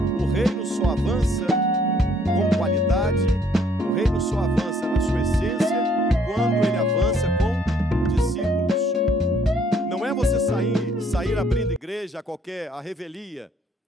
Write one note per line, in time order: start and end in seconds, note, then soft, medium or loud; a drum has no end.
0.00 0.67 G#3 medium
0.00 0.67 A#3 medium
0.00 0.67 C#4 medium
0.00 0.67 F4 medium
0.00 4.02 C#5 medium
0.00 4.02 A#5 medium
0.07 closed hi-hat soft
0.19 0.43 C#2 medium
0.19 closed hi-hat medium
0.45 snare loud
0.45 closed hi-hat medium
0.70 1.44 G#3 medium
0.70 1.44 A#3 medium
0.70 1.44 C#4 medium
0.70 1.44 F4 loud
0.70 closed hi-hat medium
0.84 kick medium
0.97 1.09 C#2 medium
0.97 closed hi-hat medium
1.10 1.34 F#1 medium
1.22 kick medium
1.22 closed hi-hat medium
1.37 snare soft
1.48 1.85 F3 medium
1.48 1.85 G#3 medium
1.48 1.85 A#3 medium
1.48 1.85 C#4 medium
1.48 2.24 F#5 loud
1.48 snare loud
1.48 closed hi-hat medium
1.62 closed hi-hat soft
1.74 closed hi-hat medium
1.87 2.23 F3 medium
1.87 2.23 G#3 medium
1.87 2.23 A#3 medium
1.87 2.23 C#4 medium
2.00 2.12 F#1 loud
2.00 kick loud
2.00 closed hi-hat medium
2.25 2.99 F#2 medium
2.25 3.23 G#3 medium
2.25 3.23 A#3 medium
2.25 3.23 C#4 medium
2.25 3.23 F4 medium
2.25 2.40 F5 medium
2.25 closed hi-hat medium
2.41 2.65 D#5 medium
2.51 snare loud
2.51 closed hi-hat medium
2.64 3.02 C#5 medium
2.64 closed hi-hat soft
2.77 closed hi-hat medium
2.90 kick medium
3.02 3.15 F1 loud
3.02 3.28 A#4 loud
3.02 closed hi-hat medium
3.16 3.40 F#2 loud
3.28 kick medium
3.28 closed hi-hat medium
3.42 3.53 F#1 medium
3.42 closed hi-hat soft
3.54 3.77 F#2 loud
3.54 snare loud
3.54 closed hi-hat medium
3.79 4.04 G#3 loud
3.79 4.04 A#3 medium
3.79 4.04 C#4 medium
3.79 4.04 F4 loud
3.79 closed hi-hat medium
4.05 4.18 F1 loud
4.05 4.79 A3 medium
4.05 4.79 C4 medium
4.05 4.79 D#4 medium
4.05 4.79 F4 medium
4.05 6.09 D#5 medium
4.05 6.09 A5 medium
4.05 kick loud
4.05 closed hi-hat medium
4.19 closed hi-hat soft
4.31 4.55 C2 medium
4.31 closed hi-hat medium
4.57 snare loud
4.57 closed hi-hat medium
4.82 5.56 A3 medium
4.82 5.56 C4 medium
4.82 5.56 D#4 medium
4.82 5.56 F4 loud
4.82 closed hi-hat medium
4.96 kick medium
5.08 5.21 C2 loud
5.08 closed hi-hat medium
5.22 5.45 F1 medium
5.34 kick medium
5.34 closed hi-hat medium
5.48 snare soft
5.59 5.97 A3 medium
5.59 5.97 C4 medium
5.59 5.97 D#4 medium
5.59 5.97 F4 medium
5.59 6.18 F5 loud
5.59 snare loud
5.59 closed hi-hat medium
5.73 closed hi-hat soft
5.85 closed hi-hat medium
5.98 6.11 A3 medium
5.98 6.11 C4 medium
5.98 6.11 D#4 medium
5.98 6.11 F4 medium
6.11 6.23 A#1 loud
6.11 7.13 C#5 medium
6.11 7.13 G#5 medium
6.11 7.13 C6 medium
6.11 kick loud
6.11 closed hi-hat medium
6.18 6.36 D#5 loud
6.36 7.10 A#2 loud
6.36 7.14 G#3 medium
6.36 7.14 A#3 medium
6.36 7.14 C#4 medium
6.36 7.14 F4 medium
6.36 6.51 F5 medium
6.36 closed hi-hat medium
6.52 6.76 D#5 medium
6.62 snare loud
6.62 closed hi-hat medium
6.76 7.14 C#5 medium
6.76 closed hi-hat soft
6.89 closed hi-hat medium
7.02 kick medium
7.14 7.26 F1 loud
7.14 7.40 C5 loud
7.14 8.16 D#5 medium
7.14 8.16 F5 medium
7.14 8.16 A5 medium
7.14 closed hi-hat medium
7.27 7.39 F2 loud
7.40 7.63 F2 loud
7.40 kick medium
7.40 closed hi-hat medium
7.54 closed hi-hat soft
7.66 7.89 D#2 medium
7.66 snare medium
7.79 high tom medium
7.91 8.15 C2 medium
7.91 8.16 A3 loud
7.91 8.16 C4 medium
7.91 8.16 D#4 medium
7.91 8.16 F4 loud
7.91 mid tom medium
8.05 floor tom medium
8.16 8.29 A#1 loud
8.16 8.90 G#3 medium
8.16 8.90 C4 medium
8.16 8.90 C#4 medium
8.16 8.90 F4 medium
8.16 8.23 A#4 medium
8.16 kick loud
8.16 closed hi-hat medium
8.38 8.44 D5 medium
8.43 8.67 F2 medium
8.43 8.69 D#5 medium
8.43 snare soft
8.43 closed hi-hat medium
8.69 8.93 C#5 medium
8.69 snare loud
8.69 closed hi-hat medium
8.94 9.67 G#3 medium
8.94 9.67 A#3 medium
8.94 9.67 C#4 medium
8.94 9.67 F4 medium
8.94 9.42 C#5 medium
8.94 closed hi-hat medium
9.08 kick medium
9.20 9.32 F2 medium
9.20 closed hi-hat medium
9.34 9.57 A#1 medium
9.46 10.25 F5 medium
9.46 kick medium
9.46 closed hi-hat medium
9.71 10.08 G#3 medium
9.71 10.08 C4 medium
9.71 10.08 C#4 medium
9.71 10.08 F4 medium
9.71 snare loud
9.71 closed hi-hat medium
9.97 closed hi-hat medium
10.10 10.46 G#3 medium
10.10 10.46 C4 medium
10.10 10.46 C#4 medium
10.10 10.46 F4 medium
10.10 closed hi-hat soft
10.23 10.35 A#1 medium
10.23 10.49 C#5 medium
10.23 kick loud
10.23 closed hi-hat medium
10.37 closed hi-hat soft
10.48 11.22 A#2 loud
10.48 11.46 G#3 medium
10.48 11.46 C4 medium
10.48 11.46 C#4 medium
10.48 11.46 F4 medium
10.48 11.02 A#4 medium
10.48 closed hi-hat medium
10.74 snare loud
10.74 closed hi-hat medium
10.88 closed hi-hat soft
11.00 11.22 G#4 medium
11.00 closed hi-hat medium
11.13 kick medium
11.25 11.38 G#1 loud
11.25 11.50 G#4 medium
11.25 closed hi-hat medium
11.39 11.62 A#2 medium
11.51 11.76 A#4 medium
11.51 kick medium
11.51 closed hi-hat medium
11.65 11.76 A#1 medium
11.65 closed hi-hat soft